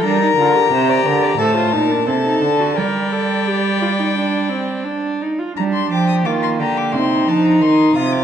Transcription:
<<
  \new Staff \with { instrumentName = "Violin" } { \time 4/4 \key g \minor \tempo 4 = 88 bes''2 a''4 a''4 | g''2.~ g''8 r8 | bes''16 c'''16 d'''16 ees'''16 d'''16 c'''16 bes''16 d'''16 c'''8 a''16 bes''16 c'''8 ees'''16 d'''16 | }
  \new Staff \with { instrumentName = "Violin" } { \time 4/4 \key g \minor bes'4 c''16 d''16 bes'16 d''16 c''8 bes'8 a'4 | d''2.~ d''8 r8 | r8 g'8 f'8 g'8 c'8 d'8 ees'8 f'8 | }
  \new Staff \with { instrumentName = "Viola" } { \time 4/4 \key g \minor d'16 ees'16 f'16 g'4~ g'16 a'16 f'16 ees'16 d'16 c'16 ees'16 d'16 fis'16 | bes'8 a'8 g'8 f'16 ees'16 d'8 c'8 d'8 ees'16 f'16 | d'4 bes4 ees'2 | }
  \new Staff \with { instrumentName = "Cello" } { \clef bass \time 4/4 \key g \minor g8 d8 c8 d8 a,8 bes,8 c8 d8 | g2.~ g8 r8 | g8 f8 ees8 d8 c8 f8 ees8 c8 | }
>>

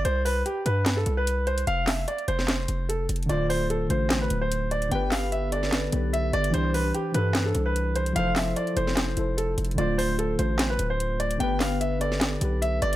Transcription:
<<
  \new Staff \with { instrumentName = "Grand piano" } { \time 4/4 \key d \dorian \tempo 4 = 148 c''8 b'8 g'8 b'8. a'8 b'8. c''8 | f''8 e''8 d''8 c''4. a'8 r8 | d''8 c''8 a'8 c''8. b'8 c''8. d''8 | g''8 f''8 e''8 d''4. e''8 d''8 |
c''8 b'8 g'8 b'8. a'8 b'8. c''8 | f''8 e''8 d''8 c''4. a'8 r8 | d''8 c''8 a'8 c''8. b'8 c''8. d''8 | g''8 f''8 e''8 d''4. e''8 d''8 | }
  \new Staff \with { instrumentName = "Synth keys" } { \time 4/4 \key d \dorian r1 | r1 | <d a f' c''>8 r16 <d a f' c''>8 r16 <d a f' c''>4. r4 | <d b g' b'>4 r8 <d b g' a'>8. r16 <d b g' b'>4 r8 |
<e d' g' c''>8 r16 <e d' g' c''>8 r16 <e d' g' a'>4. r4 | <f e' a' c''>4 r8 <f e' a' c''>8. r16 <f e' a' c''>4 r8 | <d a f' c''>8 r16 <d a f' c''>8 r16 <d a f' c''>4. r4 | <d b g' b'>4 r8 <d b g' a'>8. r16 <d b g' b'>4 r8 | }
  \new Staff \with { instrumentName = "808-style bass" } { \clef bass \time 4/4 \key d \dorian c,4 r8 g,4 c,4. | f,,4 r8 f,,4 f,,4 f,,8 | d,,4. a,,4 d,,4. | g,,2~ g,,8 b,,4 g,,8 |
c,4 r8 g,4 c,4. | f,,4 r8 f,,4 f,,4 f,,8 | d,,4. a,,4 d,,4. | g,,2~ g,,8 b,,4 g,,8 | }
  \new DrumStaff \with { instrumentName = "Drums" } \drummode { \time 4/4 hh8 hho8 hh8 hh8 <hc hh sn>8 hh8 hh8 hh16 hh16 | hh8 <hc hho sn>8 hh16 hh16 hh16 sn16 <hc hh sn>8 hh8 \tuplet 3/2 { hh16 r16 r16 hh16 hh16 hh16 } | hh8 hho8 hh8 hh8 <hc hh sn>8 hh8 hh8 hh16 hh16 | hh8 <hc hho sn>8 hh8 hh16 sn16 <hc hh sn>8 hh8 hh8 hh16 hh16 |
hh8 hho8 hh8 hh8 <hc hh sn>8 hh8 hh8 hh16 hh16 | hh8 <hc hho sn>8 hh16 hh16 hh16 sn16 <hc hh sn>8 hh8 \tuplet 3/2 { hh16 r16 r16 hh16 hh16 hh16 } | hh8 hho8 hh8 hh8 <hc hh sn>8 hh8 hh8 hh16 hh16 | hh8 <hc hho sn>8 hh8 hh16 sn16 <hc hh sn>8 hh8 hh8 hh8 | }
>>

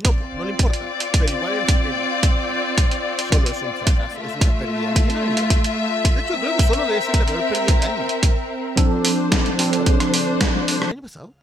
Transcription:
<<
  \new Staff \with { instrumentName = "String section" } { \time 4/4 \key d \minor \tempo 4 = 110 << { d''1~ | d''2.~ d''8 e''8~ | e''1~ | e''1 |
r1 | } \\ { <c' f'>1~ | <c' f'>2.~ <c' f'>8 <a f'>8~ | <a f'>2.~ <a f'>8 <c' bes'>8~ | <c' bes'>1 |
<d' c''>1 | } >> }
  \new Staff \with { instrumentName = "Tine electric piano" } { \time 4/4 \key d \minor r1 | r1 | r1 | r1 |
<f c' d' a'>4. <f c' d' a'>2~ <f c' d' a'>8 | }
  \new DrumStaff \with { instrumentName = "Drums" } \drummode { \time 4/4 <hh bd>4 <hh bd>16 hh8 hh16 <hh bd>16 hh8. <hh bd>4 | <hh bd>4 <hh bd>16 hh8 hh16 <hh bd>16 hh8. <hh bd>4 | <hh bd>4 <hh bd>16 hh8 hh16 <hh bd>16 hh8. <hh bd>4 | <hh bd>16 hh8. <hh bd>16 hh8 hh16 <hh bd>16 hh8 hh16 <hh bd>4 |
<hh bd>8 hho8 <hh bd sn>16 hh16 hho16 hh16 <hh bd>16 <hh ss>16 hho8 <hh bd sn>8 hho16 ss16 | }
>>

